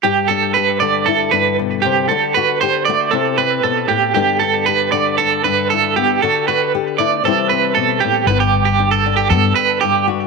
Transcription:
<<
  \new Staff \with { instrumentName = "Clean electric guitar" } { \time 4/4 \key g \major \tempo 4 = 116 g'8 a'8 b'8 d''8 a'8 b'8 r8 g'8 | a'8 b'8 c''8 d''8 a'8 b'8 a'8 g'8 | g'8 a'8 b'8 d''8 a'8 b'8 a'8 g'8 | a'8 b'8 r8 d''8 a'8 b'8 a'8 g'8 |
b'16 g'8 g'8 a'8 g'16 a'8 b'8 g'8 r8 | }
  \new Staff \with { instrumentName = "Nylon-string guitar" } { \time 4/4 \key g \major << { g'8 d'8 g'8 d'8 e'8 d'4. | r8 fis'8 g'8 fis'8 e'8 c'4. | <d b d' g'>8 d'8 g'8 d'4 d'8 e'8 b8 | fis'8 fis'8 g'8 e'16 r16 <e g c' e'>8 c'4. |
b4 d'4 b4. fis'8 | } \\ { g,4. d4 g,8 b,8 c8 | d4. a8 c4 b,8 a,8 | g,4. d4 g,4. | d4. a8 c4 b,8 a,8 |
g,4. d4. g,4 | } >> }
  \new Staff \with { instrumentName = "Fingered electric bass" } { \clef bass \time 4/4 \key g \major r1 | r1 | r1 | r1 |
g,,2 g,8 r4. | }
>>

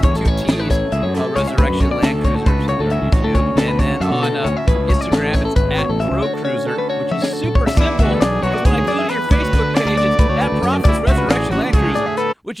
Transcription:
<<
  \new Staff \with { instrumentName = "Clean electric guitar" } { \time 7/8 \key d \lydian \tempo 4 = 136 cis''16 a'16 cis''8 a'16 b'16 cis''8 e''16 cis''16 a'8 cis''16 e''16 | b'8 cis''16 d''16 a'8 cis''16 a'16 b'8 cis''16 a'16 e''8 | cis''16 a'16 cis''8 a'16 b'16 cis''8 e''16 cis''16 a'8 cis''16 e''16 | b'8 cis''16 d''16 a'8 cis''16 a'16 b'8 cis''16 a'16 e''8 |
cis''16 a'16 cis''8 a'16 b'16 cis''8 e''16 cis''16 a'8 cis''16 e''16 | d''8 e''16 b'16 d''8 cis''16 d''16 cis''8 d''16 e''16 b'8 | d''16 cis''16 b'8 gis'16 a'16 d''8 b'16 cis''16 b'8 cis''16 d''16 | d''8 e''16 b'16 d''8 cis''16 d''16 cis''8 d''16 e''16 b'8 | }
  \new Staff \with { instrumentName = "Trumpet" } { \time 7/8 \key d \lydian r2. r8 | r2. r8 | r2. r8 | r2. r8 |
r2. r8 | e'8 fis'16. a'32 gis'8 fis'8 gis'4 b'8 | b'4 d''2 r8 | e'8 fis'8 gis'8 fis'8 gis'4 a'8 | }
  \new Staff \with { instrumentName = "Clean electric guitar" } { \time 7/8 \key d \lydian << { e'8 cis'8 gis'8 e'8 gis'8 e'8 cis'8 | fis'8 cis'8 a'8 fis'8 a'8 fis'8 cis'8 | fis'8 cis'8 a'8 fis'8 a'8 fis'8 cis'8 | <a cis' e' gis'>8 cis'8 gis'8 e'2 |
fis'8 cis'8 a'8 fis'2 | d'8 d'8 d'2~ d'8 | e'16 fis'16 b8 e'16 fis'8. a4 b8 | cis'8 cis'8 fis'4 a4 b16 cis'16 | } \\ { a,4 a4. a,4 | d,2~ d,8 a,4 | d,4 d4. a,4 | a,4 a4 a,8 b,8 cis8 |
d,4 d2 d,8 | e,4. e8 gis,8 fis,8 e,8 | d,4. d4 d,4 | d,4. d4 a,4 | } >> }
  \new Staff \with { instrumentName = "Fingered electric bass" } { \clef bass \time 7/8 \key d \lydian e,16 a,,8. a,,4 cis,16 fis,8 r16 cis,16 r16 | d,16 fis,8 r16 d,4 cis,8. d,8 cis,16 | a,,16 d,8. d,4 fis,16 b,8 r16 d,16 r16 | a,,16 cis,8 r16 a,,4 gis,,8. a,,8 cis,16 |
r2. r8 | e,16 r16 d,8 b,,8 b,,16 r16 d,8 r4 | d,16 d,16 d8. d,8. d,16 d,8 d,16 fis,8 | d,16 r16 cis,8 a,,8 a,,16 r16 cis,8 r4 | }
  \new DrumStaff \with { instrumentName = "Drums" } \drummode { \time 7/8 <hh bd>8 <hh bd>8 <hh sn>8 <hh bd sn>8 hh8 <hh sn>8 <hh sn>8 | <hh bd>8 <hh bd>8 <hh sn>8 <hh bd>8 <hh bd>8 hh8 hh8 | <hh bd>8 <hh bd>8 <hh sn>8 <hh bd>8 hh8 hh8 hh8 | <hh bd>8 <hh bd>8 <hh sn>8 <hh bd sn>8 <hh bd>8 hh8 hh8 |
r4 r4 tommh16 sn8 toml16 bd16 sn16 | <cymc bd>8 <hh bd>8 <hh sn>8 hh8 <hh bd>8 hh8 <hh sn>8 | <hh bd>8 <hh bd sn>8 <hh sn>8 <hh sn>8 <hh bd>8 hh8 hh8 | <hh bd>8 <hh bd>8 <hh sn>8 hh8 <hh bd>8 hh8 hh8 | }
>>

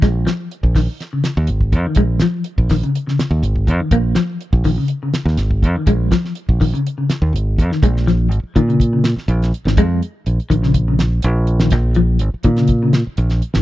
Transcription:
<<
  \new Staff \with { instrumentName = "Clean electric guitar" } { \clef bass \time 4/4 \key bes \minor \tempo 4 = 123 aes8 f8 r8 ees16 r8 des8 r4 ees16 | aes8 f8 r8 ees16 des8 des8 r4 ees16 | bes8 f8 r8 ees16 des8 des8 r4 ees16 | aes8 f8 r8 ees16 des8 des8 r4 ees16 |
aes8 f8 r8 ees16 des8 des8 r4 ees16 | aes8 r4 ees16 des8 des8 r4 ees16 | r8 f8 r8 ees16 des8 des8 r4 ees16 | }
  \new Staff \with { instrumentName = "Fingered electric bass" } { \clef bass \time 4/4 \key bes \minor bes,,8 r8. bes,,8 r4 ees,16 aes,,8 f,16 r16 | bes,,8 r8. bes,,8 r4 ees,16 aes,,8 f,16 r16 | bes,,8 r8. bes,,8 r4 ees,16 aes,,8 f,16 r16 | bes,,8 r8. bes,,8 r4 ees,16 aes,,8 f,16 r16 |
bes,,4 aes,,16 r16 bes,4~ bes,16 r16 bes,,8 r16 aes,,16 | f,8 r8 bes,,16 r16 bes,,4. bes,,4 | bes,,4 aes,,16 r16 bes,4~ bes,16 r16 bes,,8 r16 aes,,16 | }
  \new DrumStaff \with { instrumentName = "Drums" } \drummode { \time 4/4 <hh bd sn>8 <hh sn>8 hh16 bd16 <hho bd sn>8 <hh sn>8 <hh sn>8 hh16 bd16 <hh bd>8 | <hh bd>8 <hh sn>8 hh16 bd16 <hho bd sn>16 hh16 hh16 sn16 <hh sn>8 hh16 bd16 <hh bd>8 | <hh bd>8 <hh sn>8 hh16 bd16 <hho bd>8 hh8 <hh sn>16 sn16 <hh sn>16 bd16 <hh bd>8 | <hh bd>8 <hh bd sn>16 sn16 hh16 bd16 <hho bd>16 hh16 hh8 <hh sn>8 hh8 <hh bd>16 sn16 |
<hh bd>16 sn16 <hh sn>8 hh8 <hh bd>16 hh16 <hh bd>8 <hh sn>16 sn16 hh16 <hh sn>16 hh16 sn16 | <hh bd>8 hh8 hh16 hh16 <hh bd>16 sn16 <hh bd>8 <hh sn>8 hh8 hh16 <hh sn>16 | <hh bd sn>8 hh8 hh8 <hh bd>16 <hh sn>16 <hh bd>8 <hh sn>8 hh16 <hh sn>16 hh16 sn16 | }
>>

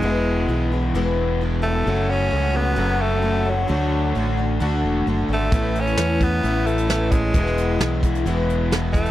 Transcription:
<<
  \new Staff \with { instrumentName = "Twelve-string acoustic guitar" } { \time 4/4 \key e \mixolydian \tempo 4 = 131 <e, b, e gis b e'>4 <e gis b e'>8 <e gis b e'>8 <e, b, e gis b e'>4 <e gis b e'>8 <e gis b e'>8 | <fis, cis fis a cis' fis'>4 <fis a cis' fis'>8 <fis a cis' fis'>8 <fis, cis fis a cis' fis'>4 <fis a cis' fis'>8 <fis a cis' fis'>8 | <d a d' fis'>4 <d a d' fis'>8 <a d' fis'>8 <d a d' fis'>4 <d a d' fis'>8 <a d' fis'>8 | <a, e b cis' e'>4 <e b cis' e'>8 <b cis' e'>8 <a, e b cis' e'>4 <e b cis' e'>8 <b cis' e'>8 |
<e, b, e gis b e'>4 <e gis b e'>8 <e gis b e'>8 <e, b, e gis b e'>4 <e gis b e'>8 <e gis b e'>8 | }
  \new Staff \with { instrumentName = "Tenor saxophone" } { \time 4/4 \key e \mixolydian gis4. r2 a8~ | a8 cis'4 b4 a4 fis8~ | fis4. r2 a8~ | a8 cis'4 b4 a4 gis8~ |
gis4. r2 a8 | }
  \new Staff \with { instrumentName = "Overdriven electric guitar" } { \clef bass \time 4/4 \key e \mixolydian <e, b, e gis b e'>2 <e, b, e gis b e'>2 | <fis, cis fis a cis' fis'>2 <fis, cis fis a cis' fis'>2 | <d a d' fis'>2 <d a d' fis'>2 | <a, e a cis' e'>2 <a, e a cis' e'>2 |
<e, b, e gis b e'>2 <e, b, e gis b e'>2 | }
  \new Staff \with { instrumentName = "Fingered electric bass" } { \clef bass \time 4/4 \key e \mixolydian e,,4 b,,4 e,,2 | fis,,4 cis,4 fis,,2 | d,4 a,,4 d,8 e,,8 fis,,8 gis,,8 | a,,4 e,4 a,,2 |
e,,4 b,,4 e,,2 | }
  \new DrumStaff \with { instrumentName = "Drums" } \drummode { \time 4/4 r4 r4 r4 r4 | r4 r4 r4 r4 | r4 r4 r4 r4 | <hh bd>8 hh16 hh16 <hh sn>8 <hh bd>8 hh8 hh16 hh16 <hh sn>8 <hh bd>8 |
<hh bd>16 sn16 hh8 <hh sn>8 <hh bd>16 hh16 hh8 hh8 <hh sn>8 <hh bd>16 hh16 | }
>>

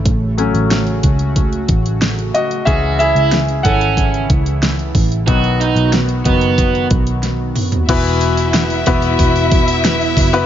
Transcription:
<<
  \new Staff \with { instrumentName = "Violin section" } { \time 4/4 \key e \major \tempo 4 = 92 r1 | r1 | r1 | <e' e''>1 | }
  \new Staff \with { instrumentName = "Grand piano" } { \time 4/4 \key e \major r2. r8 <fis' dis''>8 | <gis' e''>8 <gis' e''>4 <a' fis''>2 r8 | r1 | <b e' fis' b'>4 r8 <b e' fis' b'>4. r8. <b e' fis' b'>16 | }
  \new Staff \with { instrumentName = "Grand piano" } { \clef bass \time 4/4 \key e \major r8 <fis a cis'>2.~ <fis a cis'>8 | <e gis cis'>8 r2. r8 | <dis fis b>4. <dis fis b>8 r2 | e4. r2 r8 | }
  \new Staff \with { instrumentName = "Overdriven electric guitar" } { \time 4/4 \key e \major r1 | fis'8 e'8 r8 cis'4 r4. | fis'8 dis'8 r8 b4 r4. | r1 | }
  \new Staff \with { instrumentName = "Analog synth pad" } { \time 4/4 \key e \major <cis a fis'>1 | <cis e e'>1 | <dis b fis'>1 | <e b fis'>1 | }
  \new Staff \with { instrumentName = "Picked electric bass" } { \clef bass \time 4/4 \key e \major a,,8. a,,8. cis,4 a,,4 r8 | cis,8. cis,8. gis,,4 cis,4 a,,8 | b,,8. b,,8. fis,,4 b,,4 r8 | e,,4. e,,8 e,,4. fis,,8 | }
  \new DrumStaff \with { instrumentName = "Drums" } \drummode { \time 4/4 <hh bd>8 hh16 hh16 <hh sn>16 hh16 <hh bd>16 hh16 <hh bd>16 hh16 <hh bd>16 hh16 <hh sn>16 hh16 hh16 hh16 | <hh bd>8 hh16 hh16 <hh sn>16 hh16 <hh bd>16 hh16 <hh bd>16 hh16 <hh bd>16 hh16 <hh sn>16 hh16 <hho bd>16 hh16 | <hh bd>16 hh16 hh16 hh16 <hh sn>16 hh16 <hh bd>16 hh16 <hh bd>16 hh16 <hh bd>16 hh16 <hh sn>8 <hho toml>16 <hh tomfh>16 | <cymc hho bd>8 hho16 hho16 <hho sn>16 hho16 <hho bd>16 hho16 <hho bd>16 hho16 <hho bd>16 hho16 <hho sn>16 hho16 <hho bd>16 hho16 | }
>>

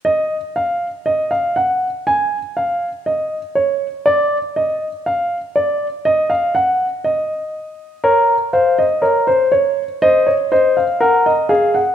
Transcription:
\new Staff \with { instrumentName = "Grand piano" } { \time 4/4 \key ees \minor \tempo 4 = 60 << { ees''8 f''8 ees''16 f''16 ges''8 aes''8 f''8 ees''8 des''8 | d''8 ees''8 f''8 d''8 ees''16 f''16 ges''8 ees''4 | des''8 f''16 ees''16 des''4 c''16 des''16 ees''16 f''16 ges''16 ees''16 f''16 ges''16 | } \\ { r1 | r1 | bes'8 c''8 bes'16 c''16 des''8 ees''8 c''8 bes'8 aes'8 | } >> }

